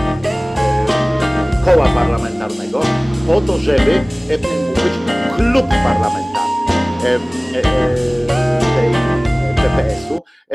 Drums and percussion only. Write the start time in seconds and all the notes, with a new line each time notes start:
0.23 closed hi-hat
0.56 closed hi-hat
0.87 snare, closed hi-hat
1.20 closed hi-hat
1.52 kick, closed hi-hat
1.85 kick, closed hi-hat
2.18 closed hi-hat
2.50 closed hi-hat
2.81 snare, closed hi-hat
3.14 closed hi-hat
3.47 closed hi-hat
3.78 kick, closed hi-hat
4.10 closed hi-hat
4.43 closed hi-hat
4.75 snare, closed hi-hat
5.07 closed hi-hat
5.39 kick, closed hi-hat
5.71 kick, closed hi-hat
6.03 closed hi-hat
6.35 closed hi-hat
6.67 snare, closed hi-hat
6.99 closed hi-hat
7.32 closed hi-hat
7.64 kick, closed hi-hat
7.96 closed hi-hat
8.28 closed hi-hat
8.60 snare, closed hi-hat
8.93 closed hi-hat
9.25 kick, closed hi-hat
9.57 kick, closed hi-hat
9.89 closed hi-hat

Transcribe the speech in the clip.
koła parlamentarnego po to, żeby mógł być klub parlamentarny tej PPS-u.